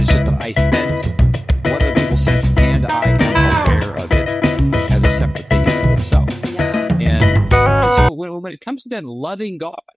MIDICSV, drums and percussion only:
0, 0, Header, 1, 2, 480
1, 0, Start_track
1, 0, Tempo, 616650
1, 89, Time_signature, 4, 2, 24, 8
1, 6296, End_track
2, 0, Start_track
2, 0, Title_t, "Drums"
2, 81, Note_on_c, 9, 42, 83
2, 83, Note_on_c, 9, 36, 108
2, 94, Note_on_c, 9, 62, 35
2, 159, Note_off_c, 9, 42, 0
2, 160, Note_off_c, 9, 36, 0
2, 172, Note_off_c, 9, 62, 0
2, 198, Note_on_c, 9, 42, 35
2, 203, Note_on_c, 9, 62, 35
2, 203, Note_on_c, 9, 63, 72
2, 276, Note_off_c, 9, 42, 0
2, 281, Note_off_c, 9, 62, 0
2, 281, Note_off_c, 9, 63, 0
2, 319, Note_on_c, 9, 42, 80
2, 397, Note_off_c, 9, 42, 0
2, 437, Note_on_c, 9, 42, 50
2, 448, Note_on_c, 9, 38, 35
2, 515, Note_off_c, 9, 42, 0
2, 526, Note_off_c, 9, 38, 0
2, 565, Note_on_c, 9, 38, 115
2, 567, Note_on_c, 9, 63, 67
2, 643, Note_off_c, 9, 38, 0
2, 645, Note_off_c, 9, 63, 0
2, 684, Note_on_c, 9, 42, 34
2, 695, Note_on_c, 9, 62, 35
2, 695, Note_on_c, 9, 63, 76
2, 762, Note_off_c, 9, 42, 0
2, 773, Note_off_c, 9, 62, 0
2, 773, Note_off_c, 9, 63, 0
2, 799, Note_on_c, 9, 42, 74
2, 818, Note_on_c, 9, 64, 75
2, 877, Note_off_c, 9, 42, 0
2, 896, Note_off_c, 9, 64, 0
2, 926, Note_on_c, 9, 36, 89
2, 930, Note_on_c, 9, 42, 54
2, 939, Note_on_c, 9, 64, 70
2, 1003, Note_off_c, 9, 36, 0
2, 1007, Note_off_c, 9, 42, 0
2, 1017, Note_off_c, 9, 64, 0
2, 1041, Note_on_c, 9, 42, 87
2, 1053, Note_on_c, 9, 62, 39
2, 1119, Note_off_c, 9, 42, 0
2, 1131, Note_off_c, 9, 62, 0
2, 1165, Note_on_c, 9, 36, 97
2, 1165, Note_on_c, 9, 42, 33
2, 1165, Note_on_c, 9, 62, 36
2, 1243, Note_off_c, 9, 36, 0
2, 1243, Note_off_c, 9, 42, 0
2, 1243, Note_off_c, 9, 62, 0
2, 1289, Note_on_c, 9, 42, 83
2, 1289, Note_on_c, 9, 63, 74
2, 1293, Note_on_c, 9, 38, 36
2, 1366, Note_off_c, 9, 63, 0
2, 1367, Note_off_c, 9, 42, 0
2, 1371, Note_off_c, 9, 38, 0
2, 1404, Note_on_c, 9, 42, 63
2, 1406, Note_on_c, 9, 36, 85
2, 1482, Note_off_c, 9, 42, 0
2, 1484, Note_off_c, 9, 36, 0
2, 1530, Note_on_c, 9, 62, 37
2, 1530, Note_on_c, 9, 63, 80
2, 1532, Note_on_c, 9, 38, 112
2, 1608, Note_off_c, 9, 62, 0
2, 1608, Note_off_c, 9, 63, 0
2, 1610, Note_off_c, 9, 38, 0
2, 1647, Note_on_c, 9, 42, 31
2, 1649, Note_on_c, 9, 62, 34
2, 1724, Note_off_c, 9, 42, 0
2, 1727, Note_off_c, 9, 62, 0
2, 1764, Note_on_c, 9, 64, 73
2, 1766, Note_on_c, 9, 46, 68
2, 1842, Note_off_c, 9, 64, 0
2, 1844, Note_off_c, 9, 46, 0
2, 1889, Note_on_c, 9, 42, 57
2, 1893, Note_on_c, 9, 38, 38
2, 1966, Note_off_c, 9, 42, 0
2, 1971, Note_off_c, 9, 38, 0
2, 2007, Note_on_c, 9, 42, 77
2, 2009, Note_on_c, 9, 36, 98
2, 2014, Note_on_c, 9, 62, 34
2, 2085, Note_off_c, 9, 42, 0
2, 2087, Note_off_c, 9, 36, 0
2, 2092, Note_off_c, 9, 62, 0
2, 2128, Note_on_c, 9, 42, 34
2, 2132, Note_on_c, 9, 62, 35
2, 2132, Note_on_c, 9, 63, 77
2, 2206, Note_off_c, 9, 42, 0
2, 2210, Note_off_c, 9, 62, 0
2, 2210, Note_off_c, 9, 63, 0
2, 2252, Note_on_c, 9, 42, 80
2, 2330, Note_off_c, 9, 42, 0
2, 2367, Note_on_c, 9, 42, 49
2, 2445, Note_off_c, 9, 42, 0
2, 2495, Note_on_c, 9, 38, 102
2, 2500, Note_on_c, 9, 62, 34
2, 2500, Note_on_c, 9, 63, 72
2, 2573, Note_off_c, 9, 38, 0
2, 2577, Note_off_c, 9, 62, 0
2, 2577, Note_off_c, 9, 63, 0
2, 2611, Note_on_c, 9, 42, 36
2, 2626, Note_on_c, 9, 63, 75
2, 2689, Note_off_c, 9, 42, 0
2, 2704, Note_off_c, 9, 63, 0
2, 2726, Note_on_c, 9, 42, 69
2, 2737, Note_on_c, 9, 38, 37
2, 2740, Note_on_c, 9, 64, 76
2, 2804, Note_off_c, 9, 42, 0
2, 2815, Note_off_c, 9, 38, 0
2, 2818, Note_off_c, 9, 64, 0
2, 2851, Note_on_c, 9, 36, 92
2, 2856, Note_on_c, 9, 42, 53
2, 2862, Note_on_c, 9, 64, 81
2, 2929, Note_off_c, 9, 36, 0
2, 2934, Note_off_c, 9, 42, 0
2, 2940, Note_off_c, 9, 64, 0
2, 2967, Note_on_c, 9, 42, 96
2, 3045, Note_off_c, 9, 42, 0
2, 3098, Note_on_c, 9, 62, 32
2, 3099, Note_on_c, 9, 42, 37
2, 3101, Note_on_c, 9, 38, 38
2, 3176, Note_off_c, 9, 62, 0
2, 3177, Note_off_c, 9, 42, 0
2, 3179, Note_off_c, 9, 38, 0
2, 3211, Note_on_c, 9, 36, 80
2, 3213, Note_on_c, 9, 42, 81
2, 3213, Note_on_c, 9, 63, 73
2, 3289, Note_off_c, 9, 36, 0
2, 3291, Note_off_c, 9, 42, 0
2, 3291, Note_off_c, 9, 63, 0
2, 3332, Note_on_c, 9, 42, 62
2, 3410, Note_off_c, 9, 42, 0
2, 3455, Note_on_c, 9, 38, 127
2, 3457, Note_on_c, 9, 62, 35
2, 3457, Note_on_c, 9, 63, 78
2, 3533, Note_off_c, 9, 38, 0
2, 3535, Note_off_c, 9, 62, 0
2, 3535, Note_off_c, 9, 63, 0
2, 3568, Note_on_c, 9, 42, 36
2, 3571, Note_on_c, 9, 36, 82
2, 3574, Note_on_c, 9, 62, 34
2, 3646, Note_off_c, 9, 42, 0
2, 3649, Note_off_c, 9, 36, 0
2, 3652, Note_off_c, 9, 62, 0
2, 3689, Note_on_c, 9, 46, 78
2, 3694, Note_on_c, 9, 64, 84
2, 3767, Note_off_c, 9, 46, 0
2, 3772, Note_off_c, 9, 64, 0
2, 3816, Note_on_c, 9, 42, 53
2, 3820, Note_on_c, 9, 38, 38
2, 3894, Note_off_c, 9, 42, 0
2, 3898, Note_off_c, 9, 38, 0
2, 3930, Note_on_c, 9, 42, 88
2, 3931, Note_on_c, 9, 36, 113
2, 4008, Note_off_c, 9, 42, 0
2, 4009, Note_off_c, 9, 36, 0
2, 4050, Note_on_c, 9, 62, 35
2, 4050, Note_on_c, 9, 63, 79
2, 4128, Note_off_c, 9, 62, 0
2, 4128, Note_off_c, 9, 63, 0
2, 4174, Note_on_c, 9, 42, 82
2, 4252, Note_off_c, 9, 42, 0
2, 4294, Note_on_c, 9, 42, 52
2, 4305, Note_on_c, 9, 38, 34
2, 4372, Note_off_c, 9, 42, 0
2, 4383, Note_off_c, 9, 38, 0
2, 4412, Note_on_c, 9, 63, 80
2, 4419, Note_on_c, 9, 38, 117
2, 4490, Note_off_c, 9, 63, 0
2, 4497, Note_off_c, 9, 38, 0
2, 4534, Note_on_c, 9, 42, 33
2, 4545, Note_on_c, 9, 62, 38
2, 4545, Note_on_c, 9, 63, 81
2, 4612, Note_off_c, 9, 42, 0
2, 4623, Note_off_c, 9, 62, 0
2, 4623, Note_off_c, 9, 63, 0
2, 4647, Note_on_c, 9, 46, 56
2, 4653, Note_on_c, 9, 64, 74
2, 4658, Note_on_c, 9, 38, 34
2, 4725, Note_off_c, 9, 46, 0
2, 4731, Note_off_c, 9, 64, 0
2, 4736, Note_off_c, 9, 38, 0
2, 4771, Note_on_c, 9, 36, 98
2, 4779, Note_on_c, 9, 42, 52
2, 4849, Note_off_c, 9, 36, 0
2, 4857, Note_off_c, 9, 42, 0
2, 4898, Note_on_c, 9, 38, 50
2, 4975, Note_off_c, 9, 38, 0
2, 5012, Note_on_c, 9, 62, 37
2, 5015, Note_on_c, 9, 38, 60
2, 5090, Note_off_c, 9, 62, 0
2, 5093, Note_off_c, 9, 38, 0
2, 5131, Note_on_c, 9, 63, 81
2, 5209, Note_off_c, 9, 63, 0
2, 5245, Note_on_c, 9, 48, 68
2, 5323, Note_off_c, 9, 48, 0
2, 5368, Note_on_c, 9, 47, 103
2, 5374, Note_on_c, 9, 62, 32
2, 5374, Note_on_c, 9, 63, 72
2, 5446, Note_off_c, 9, 47, 0
2, 5452, Note_off_c, 9, 62, 0
2, 5452, Note_off_c, 9, 63, 0
2, 5494, Note_on_c, 9, 62, 36
2, 5572, Note_off_c, 9, 62, 0
2, 5603, Note_on_c, 9, 43, 94
2, 5608, Note_on_c, 9, 64, 78
2, 5681, Note_off_c, 9, 43, 0
2, 5686, Note_off_c, 9, 64, 0
2, 5724, Note_on_c, 9, 43, 94
2, 5802, Note_off_c, 9, 43, 0
2, 5842, Note_on_c, 9, 42, 86
2, 5847, Note_on_c, 9, 36, 99
2, 5854, Note_on_c, 9, 62, 38
2, 5920, Note_off_c, 9, 42, 0
2, 5925, Note_off_c, 9, 36, 0
2, 5932, Note_off_c, 9, 62, 0
2, 5972, Note_on_c, 9, 62, 36
2, 5972, Note_on_c, 9, 63, 80
2, 6049, Note_off_c, 9, 62, 0
2, 6049, Note_off_c, 9, 63, 0
2, 6086, Note_on_c, 9, 42, 85
2, 6164, Note_off_c, 9, 42, 0
2, 6202, Note_on_c, 9, 42, 53
2, 6208, Note_on_c, 9, 36, 90
2, 6280, Note_off_c, 9, 42, 0
2, 6286, Note_off_c, 9, 36, 0
2, 6296, End_track
0, 0, End_of_file